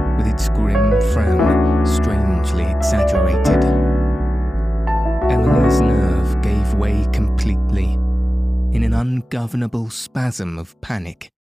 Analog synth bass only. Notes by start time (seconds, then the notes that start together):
0.06 B1
0.39 A1
1.10 D#2
1.44 D2
2.13 C#2
3.16 C2
3.51 B1
4.20 B1
4.54 A1
5.23 C2
5.58 B1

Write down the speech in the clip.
with its grim frown strangely exaggerated. Emily's nerve gave way completely. In an ungovernable spasm of panic,